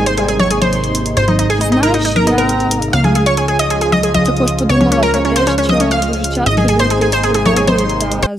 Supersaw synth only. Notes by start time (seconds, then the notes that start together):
Already playing: C3 G#3 A#3 D#4
2.93 C#3 F3 F4
6.46 C3 A#3 D#4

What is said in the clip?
напевно. Знаєш, я е, також подумала про те, що дуже часто люди з тривогою та